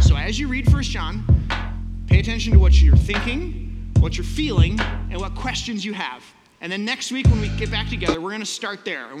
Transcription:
0.06 808-style bass F1, kick
0.67 808-style bass F1, kick
1.09 808-style bass D#1
1.29 808-style bass F1, kick
1.51 clap
2.11 808-style bass F1, kick
2.52 808-style bass C2, kick
2.93 808-style bass F1, kick
3.15 clap
3.96 808-style bass F1, kick, closed hi-hat
4.37 808-style bass G#1, closed hi-hat
4.58 808-style bass F1, kick
4.77 clap, closed hi-hat
5.19 closed hi-hat
5.40 808-style bass G#1
7.25 808-style bass G#1, kick, closed hi-hat, crash
7.45 closed hi-hat
7.66 closed hi-hat
8.06 snare, closed hi-hat

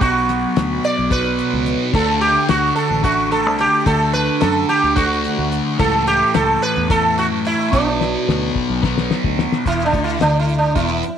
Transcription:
0.00 fingered electric bass B1, distorted electric guitar B2 F#3 B3, sitar F#4, kick, closed hi-hat
0.29 snare, closed hi-hat
0.56 fingered electric bass D2, snare, closed hi-hat
0.84 sitar D5, closed hi-hat
0.99 fingered electric bass B1
1.10 distorted electric guitar B2 F#3 B3, sitar B4, kick, closed hi-hat
1.39 closed hi-hat
1.53 fingered electric bass C#2
1.66 snare, closed hi-hat
1.93 fingered electric bass D2, distorted electric guitar D3 A3 D4, sitar A4, kick, crash
2.21 sitar G4, closed hi-hat
2.49 fingered electric bass D2, sitar F#4, snare, closed hi-hat
2.76 sitar A4, closed hi-hat
2.90 fingered electric bass A1
3.03 distorted electric guitar D3 A3 D4, sitar F#4, kick, closed hi-hat
3.32 sitar A4, snare, closed hi-hat
3.46 fingered electric bass C2
3.59 sitar G4, closed hi-hat
3.85 fingered electric bass D2, distorted electric guitar D3 A3 D4, sitar A4, kick, closed hi-hat
4.13 sitar B4, snare, closed hi-hat
4.41 fingered electric bass F#2, sitar A4, snare, closed hi-hat
4.69 sitar G4, snare, closed hi-hat
4.84 fingered electric bass D2
4.96 distorted electric guitar D3 A3 D4, sitar F#4, kick, closed hi-hat
5.24 closed hi-hat
5.38 fingered electric bass D2
5.52 closed hi-hat
5.79 fingered electric bass C#2, distorted electric guitar A2 E3 A3, sitar A4, kick, crash
6.07 sitar G4, closed hi-hat
6.34 fingered electric bass C#2, sitar A4, snare, closed hi-hat
6.62 sitar B4, closed hi-hat
6.77 fingered electric bass E2
6.89 distorted electric guitar A2 E3 A3, sitar A4, kick, closed hi-hat
7.18 sitar F#4, closed hi-hat
7.33 fingered electric bass F#2
7.45 sitar E4, closed hi-hat
7.72 fingered electric bass B1, distorted electric guitar B2 F#3 B3, sitar D4, kick, closed hi-hat
8.01 snare
8.28 fingered electric bass D2, snare
8.56 kick
8.70 fingered electric bass B1
8.82 distorted electric guitar B2 F#3 B3, kick, snare
8.98 snare
9.11 snare
9.24 fingered electric bass D2, kick
9.39 snare
9.52 snare
9.65 fingered electric bass E1, distorted electric guitar E2, sitar E4, kick, closed hi-hat
9.86 sitar D4
9.93 fingered electric bass D2, distorted electric guitar D3, kick, closed hi-hat
10.04 sitar E4
10.20 fingered electric bass D2, distorted electric guitar D3, sitar D4, snare, closed hi-hat
10.40 sitar E4
10.49 closed hi-hat
10.58 sitar D4
10.75 fingered electric bass E1, distorted electric guitar E2, sitar E4, kick, closed hi-hat
11.03 closed hi-hat

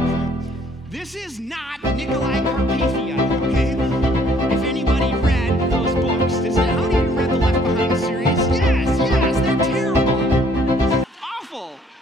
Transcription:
Already playing: double bass section E1, cello section E2, french horn section G3 B3, viola section B3, violin section G4 E5
1.83 double bass section C2, cello section C2, trombone section C3 G3, viola section C4, french horn section C4 E4, violin section G4 E5, taiko
2.07 double bass section C2, cello section C2, viola section C4, violin section C4 G4
2.20 cello section C2, viola section C4, violin section E4 C5
2.32 cello section C2, double bass section C2, viola section C4, violin section G4 E5
2.44 cello section C2, viola section C4, violin section E4 C5
2.56 double bass section C2, cello section C2, viola section C4, violin section C4 G4, taiko
2.68 cello section C2, viola section C4, violin section G4 E5
2.80 double bass section C2, cello section C2, viola section C4, violin section E4 C5
2.93 cello section C2, viola section C4, violin section C4 G4
3.17 cello section C2, viola section C4, violin section G4 E5
3.29 double bass section C2, cello section C2, viola section C4, violin section E4 C5
3.41 cello section C2, violin section C4 G4, viola section C4
3.54 cello section C2, double bass section C2, viola section C4, violin section G4 E5, taiko
3.78 double bass section C2, cello section C2, violin section C4 G4, viola section C4
3.90 cello section C2, viola section C4, violin section E4 C5
4.02 cello section C2, double bass section C2, viola section C4, violin section G4 E5, taiko
4.14 cello section C2, viola section C4, violin section E4 C5
4.26 double bass section C2, cello section C2, violin section C4 G4, viola section C4
4.38 cello section C2, viola section C4, violin section G4 E5
4.50 cello section C2, double bass section C2, viola section C4, violin section E4 C5
4.61 cello section C2, violin section C4 G4, viola section C4
4.86 cello section C2, viola section C4, violin section G4 E5, taiko
4.98 double bass section C2, cello section C2, viola section C4, violin section E4 C5
5.11 cello section C2, violin section C4 G4, viola section C4
5.22 double bass section F1, cello section F2, trombone section C3 A3, viola section C4, french horn section C4 F4, violin section A4 F5, taiko
5.48 double bass section F1, cello section F2, violin section C4 A4, viola section C4
5.60 cello section F2, viola section C4, violin section F4 C5
5.71 double bass section F1, cello section F2, viola section C4, violin section A4 F5, taiko
5.83 cello section F2, viola section C4, violin section F4 C5
5.95 double bass section F1, cello section F2, viola section C4, violin section C4 A4
6.07 cello section F2, viola section C4, violin section A4 F5
6.20 double bass section F1, cello section F2, viola section C4, violin section F4 C5
6.31 cello section F2, viola section C4, violin section C4 A4
6.55 cello section F2, viola section C4, violin section A4 F5, taiko
6.68 double bass section F1, cello section F2, viola section C4, violin section F4 C5
6.80 cello section F2, violin section C4 A4, viola section C4
6.92 double bass section F1, cello section F2, viola section C4, violin section A4 F5, taiko
7.17 double bass section F1, cello section F2, violin section C4 A4, viola section C4
7.28 cello section F2, viola section C4, violin section F4 C5
7.40 double bass section F1, cello section F2, viola section C4, violin section A4 F5, taiko
7.53 cello section F2, viola section C4, violin section F4 C5
7.65 double bass section F1, cello section F2, violin section C4 A4, viola section C4
7.76 cello section F2, viola section C4, violin section A4 F5
7.90 double bass section F1, cello section F2, viola section C4, violin section F4 C5
8.01 cello section F2, viola section C4, violin section C4 A4
8.25 cello section F2, viola section C4, violin section A4 F5, taiko mid
8.37 double bass section F1, cello section F2, viola section C4, violin section F4 C5, taiko mid
8.49 cello section F2, violin section C4 A4, viola section C4, taiko low
8.62 double bass section C2, trombone section C3 G3, cello section C3, french horn section C4 E4, viola section C4, violin section G4 E5, taiko
8.86 double bass section C2, cello section C3, violin section C4 G4, viola section C4
8.99 cello section C3, viola section C4, violin section E4 C5
9.09 double bass section C2, cello section C3, viola section C4, violin section G4 E5, taiko
9.22 cello section C3, viola section C4, violin section E4 C5
9.33 double bass section C2, cello section C3, violin section C4 G4, viola section C4
9.46 cello section C3, viola section C4, violin section G4 E5
9.59 double bass section C2, cello section C3, viola section C4, violin section E4 C5
9.70 cello section C3, viola section C4, violin section C4 G4
9.95 cello section C3, viola section C4, violin section G4 E5, taiko
10.06 double bass section C2, cello section C3, viola section C4, violin section E4 C5
10.18 cello section C3, violin section C4 G4, viola section C4
10.30 double bass section C2, cello section C3, viola section C4, violin section G4 E5, taiko
10.55 double bass section C2, cello section C3, violin section C4 G4, viola section C4
10.68 cello section C3, viola section C4, violin section E4 C5
10.79 double bass section C2, cello section C3, viola section C4, violin section G4 E5, taiko
10.91 cello section C3, viola section C4, violin section E4 C5

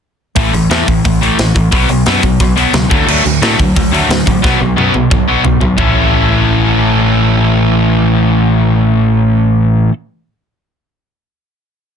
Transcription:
0.36 picked electric bass A1, distorted electric guitar A2 E3 A3, kick, open hi-hat
0.53 picked electric bass A1, distorted electric guitar A2 E3, open hi-hat
0.70 picked electric bass E2, distorted electric guitar A2 E3 A3, snare, open hi-hat
0.87 picked electric bass A1, distorted electric guitar A2 E3, kick, open hi-hat
1.05 picked electric bass A1, distorted electric guitar A2 E3, kick, open hi-hat
1.21 distorted electric guitar A2 E3 A3, open hi-hat
1.38 picked electric bass A1, distorted electric guitar A2 E3, snare, open hi-hat
1.55 picked electric bass A1, distorted electric guitar A2 E3, kick, open hi-hat
1.71 picked electric bass B1, distorted electric guitar B2 F#3 B3, kick, open hi-hat
1.89 picked electric bass B1, distorted electric guitar B2 F#3, open hi-hat
2.06 picked electric bass F#2, distorted electric guitar B2 F#3 B3, snare, open hi-hat
2.23 picked electric bass B1, distorted electric guitar B2 F#3, kick, open hi-hat
2.40 picked electric bass B1, distorted electric guitar B2 F#3, kick, open hi-hat
2.56 distorted electric guitar B2 F#3 B3, open hi-hat
2.73 picked electric bass C#2, distorted electric guitar B2 F#3, snare, open hi-hat
2.90 picked electric bass D2, distorted electric guitar D3 F#3 A3, kick, open hi-hat
3.07 picked electric bass D2, distorted electric guitar D3 F#3 A3, crash
3.24 picked electric bass D2, distorted electric guitar D3 F#3, open hi-hat
3.42 picked electric bass A2, distorted electric guitar D3 F#3 A3, snare, open hi-hat
3.59 picked electric bass D2, distorted electric guitar D3 F#3, kick, open hi-hat
3.76 picked electric bass D2, distorted electric guitar D3 F#3, kick, open hi-hat
3.92 distorted electric guitar D3 F#3 A3, open hi-hat
4.09 picked electric bass D2, distorted electric guitar D3 F#3, snare, open hi-hat
4.26 picked electric bass A1, distorted electric guitar D3 F#3, kick, open hi-hat
4.42 picked electric bass B1, distorted electric guitar B2 F#3 B3, kick, snare
4.60 picked electric bass B1, distorted electric guitar B2 F#3
4.76 picked electric bass F#2, distorted electric guitar B2 F#3 B3, high tom
4.94 picked electric bass B1, distorted electric guitar B2 F#3, high tom
5.10 picked electric bass B1, distorted electric guitar B2 F#3, kick, mid tom
5.28 distorted electric guitar B2 F#3 B3
5.45 picked electric bass B1, distorted electric guitar B2 F#3, floor tom
5.60 picked electric bass B1, distorted electric guitar B2 F#3, floor tom
5.77 picked electric bass A1, distorted electric guitar A2 E3 A3 C#4 E4 A4, kick, floor tom

